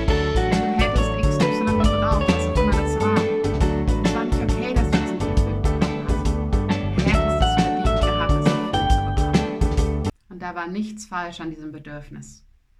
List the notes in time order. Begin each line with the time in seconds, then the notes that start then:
0.08 D2 F#3 A3 D4 F#4 A4, kick, crash
0.35 A1 F#3 A3 D4 F#4 A4, kick, closed hi-hat
0.52 F#3 A3 D4 F#4 A4, snare, closed hi-hat
0.79 B1 F#3 A3 D4 F#4 A4 D5, kick, closed hi-hat
0.87 A1
0.96 A1 F#3 A3 D4 F#4 A4 C#5, kick, closed hi-hat
1.23 D3 F#3 A3 D4 F#4 A4, kick, closed hi-hat
1.40 F#3 A3 D4 F#4 A4 B4, snare, closed hi-hat
1.67 G1 A3 B3 D4 G4 A4, closed hi-hat
1.76 F#1 E5
1.80 G1 E5, kick, closed hi-hat
1.84 D5
2.11 D2 A3 B3 D4 G4 A4, kick, closed hi-hat
2.20 C#5
2.28 E2 G3 A3 B3 D4 G4 A4, snare, closed hi-hat
2.55 D2 A3 B3 D4 G4 A4 B4, kick, closed hi-hat
2.72 D2 A3 B3 D4 G4 A4, kick, closed hi-hat
3.00 G2 A3 B3 D4 G4 A4, closed hi-hat
3.16 G3 A3 B3 D4 G4 A4, snare, closed hi-hat
3.44 G1 A3 B3 D4 G4 A4, closed hi-hat
3.52 C#2, snare
3.60 D2 F#3 A3 D4 F#4 A4, kick, closed hi-hat
3.87 A1 F#3 A3 D4 F#4 B4, kick, closed hi-hat
4.04 F#3 A3 D4 F#4 A4, snare, closed hi-hat
4.32 B1 F#3 A3 D4 F#4 A4, kick, closed hi-hat
4.41 A1
4.49 F#3 A3 D4 F#4 A4, kick, closed hi-hat
4.76 A1 F#3 A3 D4 F#4 A4, kick, closed hi-hat
4.84 D2
4.92 F#3 A3 D4 F#4 A4, snare, closed hi-hat
5.20 G1 A3 B3 D4 G4 A4, closed hi-hat
5.28 F#1
5.37 G1, kick, closed hi-hat
5.64 D2 A3 B3 D4 G4 A4, kick, closed hi-hat
5.81 G3 A3 B3 D4 G4 A4, snare, closed hi-hat
6.08 E2 A3 B3 D4 G4 B4, kick, closed hi-hat
6.16 D2
6.25 D2 A3 B3 D4 G4 A4, kick, closed hi-hat
6.52 G2 A3 B3 D4 G4 A4, kick, closed hi-hat
6.68 G3 B3 D4 A4 C#5 A5, snare
6.83 G1
6.96 C#2 F#4 D5, snare
7.06 snare
7.12 D2 F#3 A3 D4 F#4 A4 E5, kick, closed hi-hat
7.40 A1 F#3 A3 D4 F#4 A4 F#5, kick, closed hi-hat
7.56 F#3 A3 D4 F#4 A4, snare, closed hi-hat
7.84 B1 F#3 A3 D4 F#4 A4 E5, kick, closed hi-hat
7.92 A1, snare
8.01 A1 F#3 A3 D4 F#4 A4 D5, kick, closed hi-hat
8.29 D3 F#3 A3 D4 F#4 A4, kick, closed hi-hat
8.46 F#3 A3 D4 F#4 A4 B4, snare, closed hi-hat
8.73 G1 A3 B3 D4 G4 A4 G5, closed hi-hat
8.81 F#1
8.90 G1, kick, closed hi-hat
9.17 D2 A3 B3 D4 G4 A4, kick, closed hi-hat
9.34 G3 A3 B3 D4 G4 A4, snare, closed hi-hat
9.61 E2 A3 B3 D4 G4 A4, kick, closed hi-hat
9.69 D2, snare
9.77 D2 A3 B3 D4 G4 A4, kick, closed hi-hat
10.05 G2 A3 B3 D4 G4 A4, closed hi-hat